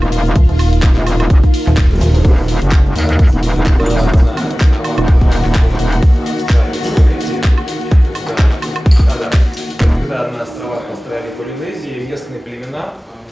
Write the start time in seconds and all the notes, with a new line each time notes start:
Already playing: D#3 A#3 D#4 F4 A#4 F5
0.02 D#1, closed hi-hat, cabasa, high woodblock
0.12 open hi-hat, ride, cabasa
0.25 closed hi-hat, cabasa
0.36 D#1, kick, closed hi-hat, cabasa
0.49 D#1, closed hi-hat, cabasa
0.59 open hi-hat, ride, cabasa, high woodblock
0.73 closed hi-hat, cabasa
0.82 D#1, kick, clap, closed hi-hat, cabasa
0.96 clap, closed hi-hat, cabasa
1.07 open hi-hat, ride, cabasa, high woodblock
1.20 closed hi-hat, cabasa, high woodblock
1.30 F#1, kick, closed hi-hat, cabasa
1.44 kick, closed hi-hat, cabasa
1.54 open hi-hat, ride, cabasa
1.67 D#1, clap, closed hi-hat, cabasa
1.77 kick, clap, closed hi-hat, cabasa
1.91 closed hi-hat, cabasa
2.01 D#1, open hi-hat, ride, cabasa
2.15 open hi-hat, cabasa
2.25 D#1 D#3 A#3 D#4 F#4, kick, closed hi-hat, cabasa
2.38 closed hi-hat, cabasa
2.48 open hi-hat, cabasa
2.62 F#1, closed hi-hat, cabasa
2.71 kick, clap, closed hi-hat, cabasa
2.86 A#4, cabasa
2.96 D#2 F#5, open hi-hat, cabasa
3.09 closed hi-hat, cabasa
3.19 kick, closed hi-hat, cabasa
3.33 D#1, closed hi-hat, cabasa
3.43 open hi-hat, cabasa
3.56 D#1, closed hi-hat, cabasa
3.66 kick, clap, closed hi-hat, cabasa
3.80 D#1, closed hi-hat, cabasa, high woodblock
3.90 open hi-hat, cabasa
4.03 closed hi-hat, cabasa
4.14 D#1, kick, closed hi-hat, cabasa
4.27 closed hi-hat, cabasa
4.37 open hi-hat, cabasa, high woodblock
4.51 closed hi-hat, cabasa
4.60 kick, clap, closed hi-hat, cabasa
4.74 clap, closed hi-hat, cabasa
4.84 open hi-hat, cabasa, high woodblock
4.98 D#1, closed hi-hat, cabasa, high woodblock
5.08 kick, closed hi-hat, cabasa
5.21 kick, closed hi-hat, cabasa
5.32 open hi-hat, cabasa
5.45 D#1, clap, cabasa
5.55 kick, clap, closed hi-hat, cabasa
5.69 closed hi-hat, cabasa
5.79 D#1, open hi-hat, cabasa
5.92 open hi-hat, cabasa
6.03 kick, closed hi-hat, cabasa
6.16 closed hi-hat, cabasa
6.26 open hi-hat, cabasa
6.40 closed hi-hat, cabasa
6.49 kick, clap, closed hi-hat, cabasa
6.64 cabasa
6.73 open hi-hat, cabasa
6.87 closed hi-hat, cabasa
6.97 kick, closed hi-hat, cabasa
7.10 closed hi-hat, cabasa
7.21 open hi-hat, cabasa
7.34 closed hi-hat, cabasa
7.44 kick, clap, closed hi-hat, cabasa
7.58 closed hi-hat, cabasa, high woodblock
7.68 open hi-hat, cabasa
7.81 closed hi-hat, cabasa
7.91 kick, closed hi-hat, cabasa
8.05 closed hi-hat, cabasa
8.15 open hi-hat, cabasa, high woodblock
8.29 closed hi-hat, cabasa
8.38 kick, clap, closed hi-hat, cabasa
8.52 clap, closed hi-hat, cabasa
8.62 open hi-hat, cabasa, high woodblock
8.76 closed hi-hat, cabasa, high woodblock
8.86 kick, closed hi-hat, cabasa
8.99 kick, closed hi-hat, cabasa
9.10 open hi-hat, cabasa
9.23 clap, cabasa
9.33 kick, clap, closed hi-hat, cabasa
9.47 closed hi-hat, cabasa
9.57 open hi-hat, cabasa
9.70 open hi-hat, cabasa
9.80 D#1 D#3 A#3 D#4 F#4, kick, clap
9.88 A#4
9.96 F#5